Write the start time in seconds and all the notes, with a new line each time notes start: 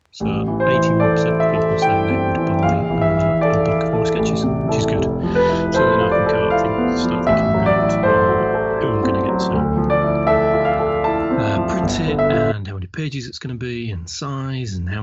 0.20 A1
0.47 E3
0.60 C5
0.74 E4
1.00 A4 D5
1.28 E4
1.40 E5
1.55 A4
1.82 E4 G5
2.10 C4
2.36 E3
2.63 A#1 F5
2.90 E3
3.02 E5
3.17 E4
3.41 A4 D5
3.69 E4
3.93 A4
4.18 A1
4.43 C3
4.68 E4 A4
4.96 F1
5.23 F3
5.35 B4
5.49 E4
5.74 A4 C5
6.00 F4
6.11 D5
6.26 A4
6.50 E4 F5
6.78 B3
7.04 F3
7.27 A1 E5
7.54 F#3
7.66 D5
7.79 E4
8.03 A4 C5
8.28 F#4
8.54 A4
8.79 E4
9.03 C4
9.28 F#3
9.54 D2
9.77 F3
9.90 D5
10.04 E4
10.27 A4 E5
10.53 F4
10.65 F5
10.79 A4
11.04 E4 A5
11.31 C4
11.56 F3
11.82 G1
12.08 D3
12.19 E5
12.33 F4